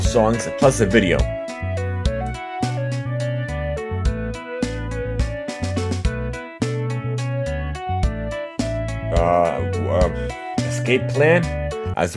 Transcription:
<<
  \new Staff \with { instrumentName = "Analog synth lead" } { \time 7/8 \key b \minor \tempo 4 = 106 cis''8 cis''8 d''4 e''4 b'8 | cis''16 fis''4 cis''8 d''16 d''4 a'8 | b'2 d''4 a'8 | b'8 b'8 a'4 cis''4 fis''8 |
d''8 d''8 e''4 b'4 a'8 | b'8 fis''8 d''4 d''4 a'8 | }
  \new Staff \with { instrumentName = "Clean electric guitar" } { \time 7/8 \key b \minor a8 e'8 d'8 cis'8 cis'8 b8 fis'8 | a8 e'8 d'8 cis'8 cis'8 b8 fis'8 | a8 e'8 d'8 cis'8 cis'8 b8 fis'8 | a8 e'8 d'8 cis'8 cis'8 b8 fis'8 |
a8 e'8 d'8 cis'8 cis'8 b8 fis'8 | a8 e'8 d'8 cis'8 cis'8 b8 fis'8 | }
  \new Staff \with { instrumentName = "Fingered electric bass" } { \clef bass \time 7/8 \key b \minor a,,8 r8 a,,8. a,,8 r8 fis,8. | b,,8 r8 b,8. b,8. d,8 r16 fis,16 | a,,8 r8 a,,8. a,,8 r8 fis,8. | b,,8 r8 b,8. b,8. d,8 r16 fis,16 |
a,,8 r8 a,,8. a,,8 r8 fis,8. | b,,8 r8 b,8. b,8. d,8 r16 fis,16 | }
  \new DrumStaff \with { instrumentName = "Drums" } \drummode { \time 7/8 <hh bd>8 hh8 <hh sn>8 <hh sn>8 <hh bd>8 <hh sn>8 hh8 | <hh bd>8 hh8 <hh sn>8 <hh sn>8 hh8 hh8 hh8 | <hh bd>8 hh8 <hh sn>8 hh8 <bd sn>8 sn16 sn16 sn16 sn16 | <hh bd>8 hh8 <hh sn>8 hh8 <hh sn>8 hh8 hh8 |
<hh bd>8 hh8 <hh sn>8 hh8 <hh bd>8 hh8 hh8 | <hh bd>8 hh8 <hh sn>8 hh8 hh8 <hh sn>8 hh8 | }
>>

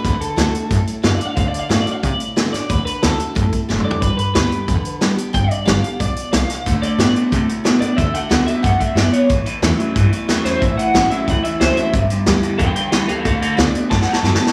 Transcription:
<<
  \new Staff \with { instrumentName = "Clean electric guitar" } { \time 4/4 \key d \major \tempo 4 = 182 b'8 a'2 r8 \tuplet 3/2 { f''8 d''8 f''8 } | \tuplet 3/2 { f''8 d''8 f''8 f''8 d''8 f''8 } d''4 r8 d''8 | b'8 b'8 a'2 r8 d''8 | b'8 b'8 b'2 r4 |
g''8 d''8 f''4 d''4 f''4 | r8 d''4 r2 d''8 | e''8 fis''4 e''8 fis''8 e''8 d''8 cis''8 | r2. r8 c''8 |
e''8 fis''4 e''8 fis''8 e''8 c''8 e''8 | r2 <b' g''>8 <b' g''>8 <b' g''>8 <a' f''>8 | <a' f''>8 <a' f''>8 d''8 r8 \tuplet 3/2 { a''8 fis''8 a''8 a''8 a''4 } | }
  \new Staff \with { instrumentName = "Steel-string acoustic guitar" } { \time 4/4 \key d \major << { r4 <d a d' fis'>8 <d' fis'>8 r4 <d a d' fis'>8 <d' fis'>8 | r4 <d a d' fis'>8 <d' fis'>8 r4 <d a d' fis'>8 <d' fis'>8 | r4 <d a d' fis'>8 <d' fis'>8 r4 <d a d' fis'>4 | r4 <d g b g'>8 <b g'>8 r4 <d g b g'>8 <b g'>8 |
r4 <d g b g'>8 <b g'>8 r2 | r4 <d a d' fis'>8 <d' fis'>8 r4 <d a d' fis'>8 <d' fis'>8 | r4 <d a d' fis'>8 <d' fis'>8 r2 | r4 <e a cis' e'>8 <cis' e'>8 r4 <e a cis' e'>8 <cis' e'>8 |
r4 <e a cis' e'>8 <cis' e'>8 r4 <e a cis' e'>8 <cis' e'>8 | r4 <d g b g'>4 r4 <d g b g'>8 <b g'>8 | r4 <d a d' fis'>8 <d' fis'>8 r4 <d a d' fis'>8 <d' fis'>8 | } \\ { d2 a,2 | d2 a,2 | d2 a,2 | g,2 d2 |
g,2 b,4 c4 | d2 a,2 | d2 c4 b,4 | a,2 e,2 |
a,2 e,2 | g,2 d2 | d2 a,2 | } >> }
  \new Staff \with { instrumentName = "Clean electric guitar" } { \clef bass \time 4/4 \key d \major r1 | r1 | r1 | r1 |
r1 | <d a>8 <d a>8 <d b>8 <d b>8 <d a>8 <d a>8 <d b>8 <d b>8 | <d a>8 <d a>8 <d b>8 <d b>8 <d a>8 <d a>8 <d b>8 <d b>8 | <a, e>8 <a, e>8 <a, fis>8 <a, fis>8 <a, e>8 <a, e>8 <a, fis>8 <a, fis>8 |
<a, e>8 <a, e>8 <a, fis>8 <a, fis>8 <a, e>8 <a, e>8 <a, fis>8 <a, fis>8 | <g, d>8 <g, d>8 <g, e>8 <g, e>8 <g, d>8 <g, d>8 <g, e>8 <g, e>8 | <d a>8 <d a>8 <d b>8 <d b>8 <d a>8 <d a>8 <d b>8 <d b>8 | }
  \new Staff \with { instrumentName = "Upright bass" } { \clef bass \time 4/4 \key d \major d,8 r8 d,8 r8 fis,8 r8 fis,8 r8 | d,8 r8 a,8 r8 c8 r8 a,8 a,8 | d,8 r8 d,8 r8 fis,8 r8 fis,,8 r8 | g,,8 r8 d,8 r8 e,8 r8 d,8 d,8 |
g,,8 r8 g,,8 r8 b,,8 r8 c,8 r8 | d,8 r8 a,8 r8 c8 r8 a,8 a,8 | d,8 r8 d,8 r8 fis,8 r8 fis,8 r8 | a,,8 r8 e,8 r8 g,8 r8 e,8 e,8 |
a,,8 r8 a,,8 r8 cis,8 r8 cis,8 r8 | g,,8 r8 d,8 r8 e,8 r8 d,8 d,8 | d,8 r8 d,8 r8 fis,8 r8 fis,8 r8 | }
  \new DrumStaff \with { instrumentName = "Drums" } \drummode { \time 4/4 <hh bd>8 hh8 <hh sn>8 hh8 <hh bd>8 hh8 <hh sn>8 hh8 | <hh bd>8 hh8 <hh sn>8 hh8 <hh bd>8 hh8 <hh sn>8 <hh sn>8 | <hh bd>8 hh8 <hh sn>8 hh8 <hh bd>8 <hh bd>8 \tuplet 3/2 { sn8 toml8 tomfh8 } | <hh bd>8 hh8 <hh sn>8 hh8 <hh bd>8 hh8 <hh sn>8 hh8 |
<hh bd>8 hh8 <hh sn>8 hh8 <hh bd>8 hh8 <hh sn>8 <hh sn>8 | <hh bd>8 hh8 <hh sn>8 hh8 <hh bd>8 hh8 <hh sn>8 hh8 | <hh bd>8 hh8 <hh sn>8 hh8 <hh bd>8 <hh bd>8 <hh sn>8 hh8 | <hh bd>8 hh8 <hh sn>8 hh8 <hh bd>8 hh8 <hh sn>8 <hh sn>8 |
<hh bd>8 hh8 <hh sn>8 hh8 <hh bd>8 hh8 <hh sn>8 hh8 | <hh bd>8 hh8 <hh sn>8 hh8 <hh bd>8 hh8 <hh sn>8 hh8 | <hh bd>8 hh8 <hh sn>8 hh8 \tuplet 3/2 { <bd sn>8 sn8 sn8 sn8 sn8 sn8 } | }
>>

